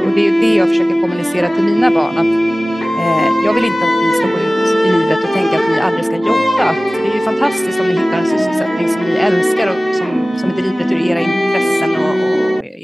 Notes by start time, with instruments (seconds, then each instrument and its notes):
0.04 grand piano G2, cello E4
0.38 grand piano E3 B3 E4
1.07 grand piano E3 B3 E4, cello D4
1.40 cello E4
1.75 grand piano E3 B3 E4, cello E4
2.11 grand piano A2
2.48 grand piano A3 C4 E4
2.83 cello C5
3.18 grand piano A3 C4 E4
3.53 cello B4
3.87 grand piano A3 C4 E4
4.21 grand piano C2, cello A4
4.56 grand piano A3 C4 E4
5.24 grand piano A3 C4 E4, cello G4
5.57 cello A4
5.91 grand piano A3 C4 E4
6.25 grand piano A1, cello C5
6.59 grand piano A3 C4 F#4, cello G4
6.93 cello A4
7.28 grand piano A3 C4 F#4
7.44 cello G4
7.60 cello F#4
7.96 grand piano A3 C4 F#4, cello E4
8.30 grand piano B1, cello D#4
8.65 grand piano A3 B3 D#4, cello E4
9.01 cello F#4
9.38 grand piano A3 B3 D#4
9.56 cello G4
9.72 cello F#4
10.08 grand piano A3 B3 D#4, cello B3
10.44 grand piano C2
10.83 grand piano G3 B3 E4
11.19 grand piano B1, cello G4
11.58 grand piano G3 B3 E4
11.94 grand piano B1, cello F#4
12.33 grand piano A3 B3 D#4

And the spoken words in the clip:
Och det är ju det jag försöker kommunicera till mina barn, att Eh, jag vill inte att ni ska gå ut i livet och tänka att ni aldrig ska jobba, för det är ju fantastiskt om ni hittar en sysselsättning som ni älskar och som, som är drivet ur era intressen och, och